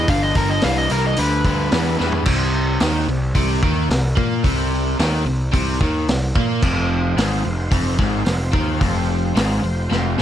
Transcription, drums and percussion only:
0.08 kick, open hi-hat
0.35 kick, open hi-hat
0.62 snare, open hi-hat
0.90 open hi-hat
1.16 open hi-hat
1.45 kick, open hi-hat
1.72 snare, open hi-hat
2.00 snare
2.12 floor tom
2.26 kick, crash
2.80 snare, open hi-hat
3.35 kick, open hi-hat
3.63 kick
3.91 snare, open hi-hat
4.17 kick
4.44 kick, open hi-hat
4.99 snare, open hi-hat
5.54 kick, open hi-hat
5.81 kick, snare
6.08 snare, open hi-hat
6.36 kick
6.62 kick, crash
7.18 snare, open hi-hat
7.72 kick, open hi-hat
7.99 kick, snare
8.26 snare, open hi-hat
8.53 kick
8.81 kick, open hi-hat
9.37 snare, open hi-hat
9.92 snare
10.18 snare

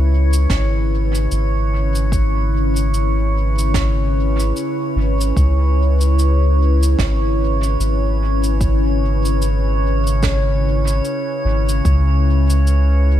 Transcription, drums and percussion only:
0.33 cabasa
0.50 kick, snare, cabasa
1.15 cabasa
1.31 cabasa
1.95 cabasa
2.12 kick, cabasa
2.76 cabasa
2.94 cabasa
3.59 cabasa
3.74 kick, snare, cabasa
4.40 cabasa
4.56 cabasa
5.21 cabasa
5.37 kick, cabasa
6.01 cabasa
6.19 cabasa
6.83 cabasa
6.99 kick, snare, cabasa
7.63 cabasa
7.81 cabasa
8.44 cabasa
8.61 kick, cabasa
9.25 cabasa
9.42 cabasa
10.07 cabasa
10.23 kick, snare, cabasa
10.88 cabasa
11.05 cabasa
11.69 cabasa
11.85 kick, cabasa
12.50 cabasa
12.67 cabasa

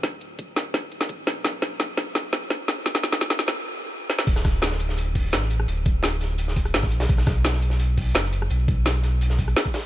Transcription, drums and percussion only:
0.03 kick, snare, closed hi-hat
0.21 closed hi-hat
0.39 kick, closed hi-hat
0.56 snare, closed hi-hat
0.74 kick, snare, closed hi-hat
0.92 closed hi-hat
1.01 snare
1.09 kick, closed hi-hat
1.27 snare, closed hi-hat
1.45 kick, snare, closed hi-hat
1.62 snare, closed hi-hat
1.80 kick, snare, closed hi-hat
1.97 snare, closed hi-hat
2.15 kick, snare, closed hi-hat
2.33 snare, closed hi-hat
2.50 kick, snare, closed hi-hat
2.68 snare, closed hi-hat
2.86 kick, snare, closed hi-hat
2.95 snare
3.03 snare, closed hi-hat
3.13 snare
3.21 kick, snare, closed hi-hat
3.30 snare
3.39 snare, closed hi-hat
3.48 snare
4.10 snare
4.19 snare
4.27 kick, closed hi-hat, crash
4.36 cross-stick, snare, closed hi-hat
4.45 kick, cross-stick, snare, closed hi-hat
4.62 snare, closed hi-hat
4.71 snare
4.79 closed hi-hat
4.89 snare
4.98 closed hi-hat
5.15 kick, closed hi-hat, open hi-hat
5.32 snare, closed hi-hat
5.42 snare
5.50 closed hi-hat
5.60 cross-stick
5.68 closed hi-hat
5.77 closed hi-hat
5.85 kick, closed hi-hat
6.03 snare, closed hi-hat
6.12 closed hi-hat
6.21 snare, closed hi-hat
6.38 closed hi-hat
6.48 snare
6.56 kick, closed hi-hat
6.65 cross-stick, closed hi-hat
6.74 snare, closed hi-hat
6.83 kick, snare
6.91 closed hi-hat
7.00 snare, closed hi-hat
7.09 kick, closed hi-hat
7.18 cross-stick, snare, closed hi-hat
7.26 kick, cross-stick, snare, closed hi-hat
7.44 snare, closed hi-hat
7.53 snare
7.62 closed hi-hat
7.70 snare
7.79 closed hi-hat
7.98 kick, closed hi-hat, open hi-hat
8.15 snare, closed hi-hat
8.24 snare
8.32 closed hi-hat
8.42 cross-stick
8.50 closed hi-hat
8.60 closed hi-hat
8.68 kick, closed hi-hat
8.85 snare, closed hi-hat
8.94 closed hi-hat
9.03 snare, closed hi-hat
9.21 closed hi-hat
9.30 snare
9.39 kick, closed hi-hat
9.48 cross-stick, closed hi-hat
9.56 snare, closed hi-hat
9.65 kick, closed hi-hat
9.73 snare, closed hi-hat
9.83 closed hi-hat

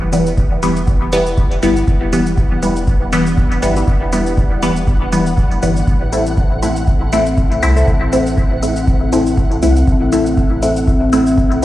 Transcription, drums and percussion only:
0.13 open hi-hat, cabasa
0.26 cabasa
0.38 kick, cabasa
0.63 open hi-hat, cabasa
0.77 cabasa
0.88 kick, cabasa
1.13 open hi-hat, cabasa
1.27 cabasa
1.38 kick, cabasa
1.52 open hi-hat
1.63 open hi-hat, cabasa
1.77 cabasa
1.88 kick, cabasa
2.13 open hi-hat, cabasa
2.27 cabasa
2.38 kick, cabasa
2.63 open hi-hat, cabasa
2.77 cabasa
2.88 kick, cabasa
3.13 open hi-hat, cabasa
3.27 cabasa
3.38 kick, cabasa
3.52 open hi-hat
3.63 open hi-hat, cabasa
3.76 cabasa
3.88 kick, cabasa
4.13 open hi-hat, cabasa
4.26 cabasa
4.38 kick, cabasa
4.63 open hi-hat, cabasa
4.76 cabasa
4.87 kick, cabasa
5.12 open hi-hat, cabasa
5.26 cabasa
5.37 kick, cabasa
5.51 open hi-hat
5.63 open hi-hat, cabasa
5.76 cabasa
5.87 kick, cabasa
6.13 open hi-hat, cabasa
6.27 cabasa
6.37 kick, cabasa
6.63 open hi-hat, cabasa
6.76 cabasa
6.88 kick, cabasa
7.13 open hi-hat, cabasa
7.26 cabasa
7.38 kick, cabasa
7.52 open hi-hat
7.63 open hi-hat, cabasa
7.77 cabasa
7.88 kick, cabasa
8.13 open hi-hat, cabasa
8.27 cabasa
8.38 kick, cabasa
8.63 open hi-hat, cabasa
8.76 cabasa
8.88 kick, cabasa
9.13 open hi-hat, cabasa
9.26 cabasa
9.37 kick, cabasa
9.51 open hi-hat
9.63 open hi-hat, cabasa
9.76 cabasa
9.87 kick, cabasa
10.13 open hi-hat, cabasa
10.26 cabasa
10.38 kick, cabasa
10.63 open hi-hat, cabasa
10.76 cabasa
10.88 kick, cabasa
11.13 open hi-hat, cabasa
11.27 cabasa
11.38 kick, cabasa
11.52 open hi-hat

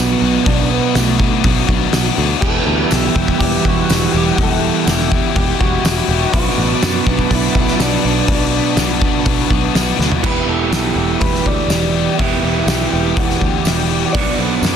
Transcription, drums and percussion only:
0.46 kick, open hi-hat
0.95 snare, open hi-hat, tambourine
1.20 kick
1.44 kick, open hi-hat
1.69 kick
1.93 snare, open hi-hat, tambourine
2.42 kick, crash
2.91 snare, open hi-hat, tambourine
3.16 kick
3.28 kick
3.41 kick, open hi-hat
3.65 kick
3.90 snare, open hi-hat, tambourine
4.38 kick, open hi-hat
4.87 snare, open hi-hat, tambourine
5.00 snare
5.12 kick
5.36 kick, open hi-hat
5.61 kick
5.85 snare, open hi-hat, tambourine
6.33 kick, open hi-hat
6.82 snare, open hi-hat, tambourine
7.07 kick
7.19 kick
7.31 kick, open hi-hat
7.55 kick
7.68 snare
7.79 snare, open hi-hat, tambourine
8.28 kick, open hi-hat
8.77 snare, open hi-hat, tambourine
9.02 kick
9.26 kick, open hi-hat
9.50 kick
9.75 snare, open hi-hat, tambourine
10.01 snare
10.12 floor tom
10.24 kick, crash
10.72 snare, open hi-hat, tambourine
11.21 kick, open hi-hat
11.35 snare
11.46 kick
11.70 snare, open hi-hat, tambourine
12.19 kick, open hi-hat
12.68 snare, open hi-hat, tambourine
13.17 kick, open hi-hat
13.30 snare
13.41 kick
13.65 snare, open hi-hat, tambourine
14.15 kick, open hi-hat
14.63 snare, open hi-hat, tambourine

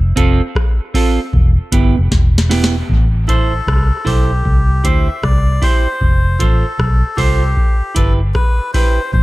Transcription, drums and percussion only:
0.17 kick, closed hi-hat
0.55 kick, cross-stick
0.94 kick, open hi-hat
1.33 kick
1.72 kick, closed hi-hat
2.11 kick, snare
2.38 snare
2.51 snare, open hi-hat
2.64 snare
2.89 kick
3.29 kick, closed hi-hat
3.67 kick, cross-stick
4.06 kick, open hi-hat
4.45 kick
4.84 kick, closed hi-hat
5.23 kick, cross-stick
5.62 kick, open hi-hat
6.01 kick
6.40 kick, closed hi-hat
6.79 kick, cross-stick
7.18 kick, open hi-hat
7.57 kick
7.96 kick, closed hi-hat
8.35 kick, cross-stick
8.74 kick, open hi-hat
9.13 kick

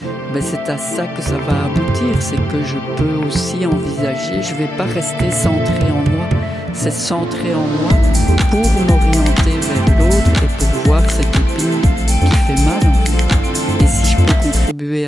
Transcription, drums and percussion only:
0.40 high conga
1.26 finger snap, low conga
1.39 finger snap
1.50 mid tom, high conga
1.76 high conga
1.88 mid tom, low conga
2.13 mid tom, high conga, low conga
2.37 mid tom, high conga, low conga
2.99 low conga
3.23 finger snap
3.35 finger snap, high conga
3.72 high conga
3.85 high conga
4.34 high conga
5.19 finger snap, low conga
5.32 finger snap
5.43 mid tom, high conga
5.68 high conga
5.81 mid tom, low conga
6.06 mid tom, high conga, low conga
6.31 mid tom, high conga, low conga
6.68 high conga
7.90 kick, shaker
8.03 shaker
8.14 open hi-hat, shaker
8.28 shaker
8.39 kick, clap, shaker
8.52 shaker
8.64 open hi-hat, shaker
8.77 shaker
8.89 kick, shaker
9.01 shaker
9.13 finger snap, open hi-hat, shaker
9.26 finger snap, shaker
9.37 kick, clap, mid tom, shaker
9.50 shaker
9.62 open hi-hat, shaker
9.75 mid tom, shaker
9.87 kick, shaker
10.00 mid tom, shaker
10.11 open hi-hat, shaker
10.24 mid tom, shaker
10.36 kick, clap, shaker
10.49 shaker
10.60 open hi-hat, shaker
10.73 shaker
10.85 kick, shaker
10.98 shaker
11.10 finger snap, clap, open hi-hat, shaker
11.22 finger snap, shaker
11.34 kick, clap, shaker
11.49 shaker
11.59 open hi-hat, shaker
11.72 shaker
11.84 kick, shaker
11.97 shaker
12.08 open hi-hat, shaker
12.21 shaker
12.32 kick, clap, shaker
12.46 shaker
12.57 open hi-hat, shaker
12.69 shaker
12.81 kick, shaker
12.94 shaker
13.06 finger snap, open hi-hat, shaker
13.19 finger snap, shaker
13.31 kick, clap, mid tom, shaker
13.44 shaker
13.55 open hi-hat, shaker
13.68 mid tom, shaker
13.80 kick, shaker
13.93 mid tom, shaker
14.04 open hi-hat, shaker
14.17 mid tom, shaker
14.29 kick, clap, shaker
14.42 open hi-hat, shaker
14.53 open hi-hat, shaker
14.67 shaker

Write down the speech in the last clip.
ben c'est à ça que ça va aboutir, c'est que je peux aussi envisager, je vais pas rester centré en moi, c'est centré en moi pour m'orienter vers l'autre et pour voir cette épine qui fait mal en fait. Et si je peux contribuer